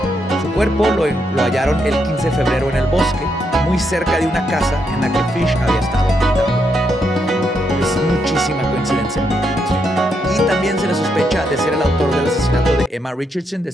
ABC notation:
X:1
M:4/4
L:1/8
Q:"Swing" 1/4=224
K:B
V:1 name="Steel-string acoustic guitar"
A G F E4- E | z2 f e2 d c2 | g f2 e d2 a g- | g f e2 z3 ^e |
f g a b a g f e | d e f =g f e d c | d3 c B D F B | A G A A3 z2 |
z4 z f ^e g | f e d =d c A z2 | g3 d c =c B A | G F G A B E G B |]
V:2 name="Mandolin"
z2 [A,Fcf] z3 [A,Fcf] z | z2 [A,Fcf] z3 [A,Fcf] z | z2 [B,Fdb] z3 [B,Fdb] z | z2 [B,EBg] z3 [B,EBg] z |
z2 [A,Fcf] z3 [A,Fcf] z | z2 [B,Fdb] z3 [B,Fdb] z | z2 [B,Fdb] z3 [B,Fdb] z | z2 [A,Fcf] z3 [A,Fcf] z |
z2 [C^Ecg] z3 [CEcg] z | z2 [A,Fcf] z3 [A,Fcf] z | z2 [B,Gdg] z3 [B,Gdg] z | z2 [B,EBg] z3 [B,EBg] z |]
V:3 name="Five-string banjo"
z2 [CF] z3 [CF] z | z2 [CF] z3 [CF] z | z2 [B,DF] z3 [B,DF] z | z2 [B,EG] z3 [B,EG] z |
z2 [CF] z3 [CF] z | z2 [B,DF] z3 [B,DF] z | B,2 B, B F D B F | F C F F F C F C |
C ^E C E C G C G | C F F F F C F F | B, D G B D B, D G | B, G B, B G E B G |]
V:4 name="Upright bass" clef=bass
F,,4 C,,4 | F,,4 C,,4 | B,,,4 F,,,4 | E,,2 C,,2 D,,2 E,,2 |
F,,2 F,,,2 G,,,2 A,,,2 | B,,,4 F,,,4 | B,,,4 F,,4 | F,,,4 C,,4 |
C,,4 G,,,4 | F,,4 C,,4 | G,,4 D,,4 | E,,4 B,,,4 |]